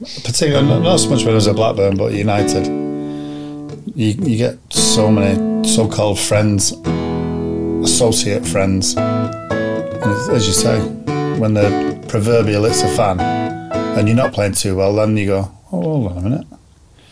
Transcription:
0.52 1.57 A2 medium
0.52 1.60 E3 medium
0.52 2.41 A3 medium
0.52 1.61 B3 medium
0.57 1.61 E4 medium
1.58 1.81 A2 soft
1.58 1.82 E3 medium
2.12 2.34 A2 medium
2.12 2.35 E3 medium
2.38 3.68 D3 soft
2.38 3.72 A3 soft
2.38 3.72 D4 soft
2.38 3.71 F#4 medium
3.69 3.92 D3 soft
3.69 3.93 A3 medium
4.22 4.45 D3 soft
4.22 4.46 A3 medium
4.75 5.80 A2 medium
4.75 5.83 E3 medium
4.75 5.82 A3 medium
4.75 5.84 B3 medium
4.79 6.88 E4 medium
5.81 6.03 A2 soft
5.81 6.04 E3 medium
6.33 6.56 A2 medium
6.33 6.57 E3 medium
6.84 7.90 E2 medium
6.84 7.92 B2 medium
6.84 7.94 E3 medium
6.84 7.92 G#3 medium
6.84 8.98 B3 medium
6.89 8.98 E4 medium
7.91 8.14 E2 soft
7.91 8.15 B2 medium
7.91 8.15 E3 medium
8.43 8.66 E2 medium
8.43 8.66 B2 medium
8.43 8.67 E3 medium
8.97 9.23 A2 medium
8.97 9.24 E3 medium
8.97 9.25 A3 medium
8.97 9.25 B3 medium
8.97 9.25 E4 medium
8.97 9.52 E5 medium
9.24 9.46 A2 medium
9.24 9.47 E3 soft
9.50 9.74 A2 medium
9.50 9.77 E3 medium
9.50 9.77 A3 medium
9.50 9.77 B3 medium
9.50 9.78 E4 medium
9.50 10.05 C#5 medium
9.75 9.90 A2 soft
9.75 9.93 E3 medium
9.91 10.12 A2 soft
9.91 10.14 E3 soft
10.02 10.30 B4 medium
10.17 10.29 A2 soft
10.17 10.31 E3 soft
10.29 10.52 A2 soft
10.29 10.78 A4 medium
10.34 10.53 E3 soft
10.56 10.82 A2 medium
10.56 10.82 E3 medium
10.56 10.83 A3 medium
10.56 10.84 B3 medium
10.56 10.84 E4 medium
10.82 11.04 D3 soft
10.82 11.05 A3 soft
11.07 11.33 D3 medium
11.07 11.35 A3 medium
11.07 11.35 D4 medium
11.07 11.36 F#4 medium
11.35 11.57 D3 medium
11.35 11.58 A3 medium
11.61 11.86 D3 medium
11.61 11.88 A3 medium
11.61 11.88 D4 medium
11.61 11.89 F#4 medium
11.88 12.02 D3 medium
11.88 12.04 A3 medium
12.03 12.23 D3 soft
12.03 12.25 A3 soft
12.30 12.40 D3 soft
12.30 12.42 A3 soft
12.41 12.63 D3 medium
12.41 12.64 A3 medium
12.68 12.93 D3 medium
12.68 12.94 A3 medium
12.68 12.94 D4 medium
12.68 12.95 F#4 medium
12.94 13.15 D3 medium
12.94 13.17 A3 medium
13.19 13.45 A2 medium
13.19 13.46 E3 medium
13.19 13.46 A3 medium
13.19 13.46 B3 medium
13.19 13.46 E4 medium
13.19 13.73 F#5 medium
13.46 13.68 A2 soft
13.46 13.69 E3 soft
13.71 13.98 A2 medium
13.71 13.99 E3 medium
13.71 13.99 A3 medium
13.71 14.00 B3 medium
13.71 14.20 E5 medium
13.75 14.00 E4 medium
13.99 14.13 A2 medium
13.99 14.14 E3 medium
14.14 14.31 A2 soft
14.14 14.31 E3 soft
14.24 14.31 C#5 medium

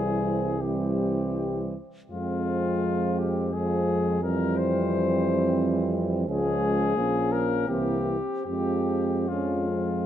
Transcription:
0.00 1.78 C2 soft
0.00 0.59 E3 soft
0.00 0.43 G3 soft
0.00 0.57 C4 soft
0.00 0.62 G#4 medium
0.58 1.75 E3 soft
0.58 1.75 G3 soft
0.58 1.74 C4 soft
0.58 1.74 G4 soft
2.10 6.30 F2 soft
2.10 3.49 F3 soft
2.10 3.49 G#3 soft
2.10 3.50 C4 soft
2.10 3.20 F4 soft
3.19 3.55 G4 soft
3.53 4.21 F3 soft
3.53 4.21 G#3 soft
3.53 4.21 C4 soft
3.53 4.22 G#4 soft
4.22 6.24 E3 soft
4.22 6.25 G3 soft
4.22 6.25 C4 soft
4.22 4.59 A#4 medium
4.57 5.95 C5 medium
6.28 6.96 C#2 medium
6.28 6.95 F3 soft
6.28 6.99 G#3 soft
6.28 6.95 C#4 soft
6.28 7.34 G#4 medium
6.96 7.67 A#1 soft
6.96 7.70 F3 soft
6.96 7.67 A#3 soft
6.96 7.66 C#4 soft
7.32 7.68 A#4 medium
7.68 8.17 C2 soft
7.68 8.18 E3 soft
7.68 8.17 A#3 soft
7.68 8.46 C4 soft
7.68 8.45 G4 medium
8.45 10.06 F2 soft
8.45 9.25 F3 soft
8.45 9.26 G#3 soft
8.45 9.28 C4 soft
8.45 9.30 G4 soft
9.28 10.06 F3 soft
9.28 10.06 G#3 soft
9.28 9.67 C#4 soft
9.28 10.06 F4 soft
9.71 10.06 C4 soft

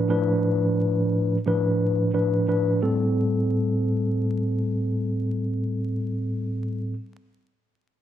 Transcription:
0.08 1.36 A2 medium
0.08 1.36 F3 medium
0.08 1.37 D4 medium
0.08 1.37 B4 loud
1.46 2.09 A2 loud
1.46 2.10 F3 medium
1.46 2.10 D4 medium
1.46 2.10 B4 loud
2.13 2.45 A2 medium
2.13 2.45 F3 medium
2.13 2.46 D4 medium
2.13 2.46 B4 medium
2.47 2.79 A2 medium
2.47 2.80 F3 medium
2.47 2.80 D4 medium
2.47 2.80 B4 medium
2.82 6.93 A2 medium
2.82 6.93 G3 medium
2.82 6.93 C4 medium
2.82 6.94 A4 medium

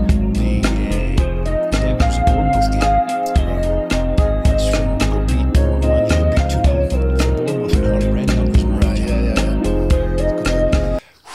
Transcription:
0.00 0.97 G#2 medium
0.00 0.37 C4 medium
0.00 0.64 D#4 medium
0.09 0.31 G#1 medium
0.09 0.90 F#3 medium
0.09 kick medium
0.09 closed hi-hat medium
0.35 0.58 A#1 medium
0.35 1.72 C4 medium
0.35 closed hi-hat medium
0.62 0.84 G#1 medium
0.62 1.21 D#4 medium
0.62 cross-stick medium
0.62 closed hi-hat medium
0.90 1.56 F1 loud
0.90 1.18 F3 medium
0.90 closed hi-hat medium
1.18 3.35 F3 medium
1.18 1.99 G#4 medium
1.18 1.44 C5 loud
1.18 kick medium
1.18 closed hi-hat medium
1.46 2.53 D#4 medium
1.46 1.71 D#5 loud
1.46 closed hi-hat soft
1.72 1.94 G#1 medium
1.72 2.27 C4 medium
1.72 1.86 D#5 loud
1.72 cross-stick medium
1.72 closed hi-hat medium
2.00 2.22 A#1 medium
2.00 2.80 G#4 medium
2.00 3.39 F5 loud
2.00 kick medium
2.00 cross-stick medium
2.00 closed hi-hat soft
2.27 2.49 G#1 medium
2.27 3.07 C4 medium
2.27 kick medium
2.27 closed hi-hat medium
2.53 2.98 G#1 medium
2.53 3.63 D#4 soft
2.53 closed hi-hat soft
2.80 3.36 G#4 medium
2.80 cross-stick medium
2.80 closed hi-hat medium
3.07 3.91 C4 medium
3.07 closed hi-hat medium
3.35 3.79 F1 medium
3.35 5.59 F3 medium
3.35 4.18 G#4 medium
3.35 4.18 D#5 loud
3.35 kick medium
3.35 closed hi-hat medium
3.63 4.73 D#4 medium
3.63 closed hi-hat soft
3.90 4.13 F1 medium
3.90 4.45 C4 medium
3.90 cross-stick medium
3.90 closed hi-hat medium
4.18 4.40 G#1 medium
4.18 5.00 G#4 medium
4.18 5.24 D#5 loud
4.18 kick medium
4.18 closed hi-hat soft
4.45 4.76 G#1 medium
4.45 5.28 C4 medium
4.45 kick medium
4.45 closed hi-hat medium
4.71 4.95 F#1 medium
4.71 5.56 D#4 medium
4.71 cross-stick medium
4.71 closed hi-hat soft
5.00 5.29 G#1 medium
5.00 8.31 G#4 medium
5.00 cross-stick medium
5.00 closed hi-hat medium
5.28 5.50 C2 medium
5.28 5.83 C4 soft
5.28 closed hi-hat medium
5.52 5.98 C#2 medium
5.52 7.68 D#4 medium
5.52 6.37 D#4 medium
5.52 7.69 F4 medium
5.52 7.70 G#4 medium
5.52 5.67 C#5 loud
5.52 kick medium
5.52 closed hi-hat medium
5.57 5.63 A#4 medium
5.64 7.74 C5 medium
5.82 6.93 C4 medium
5.82 6.08 D#5 loud
5.82 closed hi-hat soft
6.09 6.31 D#2 medium
6.09 6.63 F3 medium
6.09 6.36 D#5 loud
6.09 cross-stick medium
6.09 closed hi-hat medium
6.36 6.58 C#2 medium
6.36 7.20 D#4 medium
6.36 6.67 F5 loud
6.36 kick medium
6.36 cross-stick medium
6.36 closed hi-hat soft
6.64 6.86 C#2 loud
6.64 7.45 F3 medium
6.64 6.96 C#5 loud
6.64 kick medium
6.64 closed hi-hat medium
6.90 7.35 C2 medium
6.90 8.02 C4 medium
6.90 7.49 A#4 medium
6.90 closed hi-hat soft
7.19 7.75 D#4 medium
7.19 cross-stick medium
7.19 closed hi-hat medium
7.46 7.79 F3 medium
7.46 7.74 G#4 medium
7.46 closed hi-hat medium
7.71 8.17 G#1 medium
7.71 9.71 G#2 medium
7.71 9.59 D#4 medium
7.71 9.60 F#4 medium
7.71 9.61 A#4 medium
7.71 8.25 C5 medium
7.71 kick medium
7.71 closed hi-hat medium
7.75 8.55 D#4 medium
7.75 9.62 C5 medium
8.01 9.10 C4 medium
8.01 closed hi-hat soft
8.27 8.49 A#1 loud
8.27 8.81 F#3 medium
8.27 cross-stick medium
8.27 closed hi-hat medium
8.54 8.76 A#1 medium
8.54 9.37 D#4 medium
8.54 kick medium
8.54 closed hi-hat soft
8.82 9.04 G#1 medium
8.82 9.63 F#3 medium
8.82 kick medium
8.82 closed hi-hat medium
9.07 9.31 A#1 medium
9.07 10.46 C4 medium
9.07 closed hi-hat medium
9.36 9.58 G#1 loud
9.36 9.95 D#4 medium
9.36 cross-stick medium
9.36 closed hi-hat medium
9.61 10.30 F1 loud
9.61 9.91 F3 medium
9.61 10.99 D#4 medium
9.61 10.99 F4 medium
9.61 10.99 G#4 medium
9.61 closed hi-hat medium
9.65 10.99 C5 medium
9.90 10.99 F3 medium
9.90 10.74 G#4 medium
9.90 10.21 C5 loud
9.90 kick medium
9.90 closed hi-hat medium
10.18 10.99 D#4 medium
10.18 10.99 D#5 loud
10.18 closed hi-hat soft
10.45 10.67 F1 medium
10.45 10.99 C4 medium
10.45 cross-stick medium
10.45 closed hi-hat medium
10.73 10.95 F#1 medium
10.73 10.99 G#4 medium
10.73 kick medium
10.73 cross-stick medium
10.73 closed hi-hat soft

